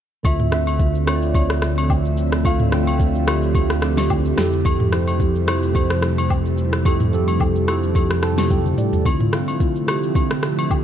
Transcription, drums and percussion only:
0.25 kick loud
0.25 high agogo medium
0.25 shaker medium
0.40 mid tom medium
0.52 cross-stick medium
0.52 shaker medium
0.67 high agogo medium
0.67 shaker soft
0.79 kick loud
0.79 shaker medium
0.95 shaker soft
1.07 cross-stick medium
1.07 high agogo medium
1.07 shaker medium
1.22 shaker medium
1.34 kick loud
1.34 high agogo medium
1.34 shaker medium
1.50 cross-stick medium
1.50 shaker medium
1.62 cross-stick medium
1.62 shaker medium
1.78 high agogo medium
1.78 shaker soft
1.90 kick medium
1.90 low woodblock medium
1.90 shaker medium
2.05 shaker medium
2.17 shaker medium
2.32 cross-stick medium
2.32 shaker medium
2.45 kick loud
2.45 high agogo medium
2.45 shaker medium
2.60 mid tom loud
2.72 cross-stick medium
2.72 shaker medium
2.87 high agogo medium
2.87 shaker medium
3.00 kick loud
3.00 shaker medium
3.15 shaker soft
3.28 cross-stick loud
3.28 high agogo medium
3.28 shaker medium
3.43 shaker medium
3.55 kick loud
3.55 high agogo medium
3.55 shaker medium
3.70 cross-stick medium
3.70 shaker medium
3.82 cross-stick medium
3.82 shaker medium
3.97 snare medium
3.97 high agogo medium
3.97 shaker soft
4.10 kick medium
4.10 low woodblock medium
4.10 shaker medium
4.25 shaker medium
4.37 cross-stick medium
4.37 snare medium
4.37 shaker medium
4.53 shaker medium
4.65 kick loud
4.65 high agogo medium
4.65 shaker medium
4.80 mid tom loud
4.92 cross-stick medium
4.92 shaker medium
5.08 high agogo medium
5.08 shaker soft
5.20 kick loud
5.20 shaker medium
5.35 shaker soft
5.48 cross-stick loud
5.48 high agogo medium
5.48 shaker medium
5.63 shaker medium
5.75 kick loud
5.75 high agogo medium
5.75 shaker medium
5.90 cross-stick medium
5.90 shaker medium
6.02 cross-stick medium
6.02 shaker medium
6.18 high agogo medium
6.18 shaker soft
6.30 kick medium
6.30 low woodblock medium
6.30 shaker medium
6.45 shaker medium
6.58 shaker medium
6.73 cross-stick medium
6.73 shaker medium
6.85 kick loud
6.85 high agogo medium
6.85 shaker medium
7.00 mid tom loud
7.00 shaker medium
7.13 shaker medium
7.28 high agogo medium
7.28 shaker medium
7.40 kick loud
7.40 low woodblock medium
7.40 shaker medium
7.55 shaker medium
7.68 cross-stick medium
7.68 high agogo medium
7.68 shaker medium
7.83 shaker medium
7.95 kick loud
7.95 high agogo medium
7.95 shaker medium
8.10 cross-stick medium
8.10 shaker medium
8.23 cross-stick medium
8.23 shaker medium
8.38 snare medium
8.38 high agogo medium
8.38 shaker soft
8.50 kick medium
8.50 high tom medium
8.50 shaker medium
8.66 mid tom medium
8.66 shaker soft
8.78 mid tom medium
8.78 shaker medium
8.93 floor tom medium
8.93 shaker medium
9.05 kick loud
9.05 high agogo medium
9.05 shaker medium
9.20 mid tom loud
9.33 cross-stick medium
9.33 shaker medium
9.48 high agogo medium
9.48 shaker soft
9.60 kick loud
9.60 shaker medium
9.76 shaker medium
9.88 cross-stick medium
9.88 high agogo medium
9.88 shaker medium
10.03 shaker medium
10.15 kick loud
10.15 high agogo medium
10.15 shaker medium
10.31 cross-stick medium
10.31 shaker medium
10.43 cross-stick medium
10.43 shaker medium
10.58 high agogo medium
10.58 shaker soft
10.70 kick medium
10.70 low woodblock medium
10.70 shaker medium

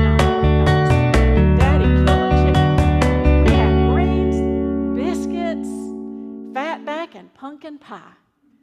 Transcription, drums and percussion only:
0.19 cajon slap medium
0.43 cajon slap soft
0.66 cajon bass medium
0.66 cajon slap soft
0.90 cajon bass medium
1.14 cajon slap loud
1.37 cajon slap soft
1.60 cajon bass medium
1.84 cajon slap soft
2.07 cajon slap medium
2.32 cajon slap soft
2.55 cajon bass medium
2.55 cajon slap soft
2.78 cajon bass medium
3.02 cajon slap medium
3.25 cajon slap soft
3.48 cajon bass medium
3.48 cajon slap medium

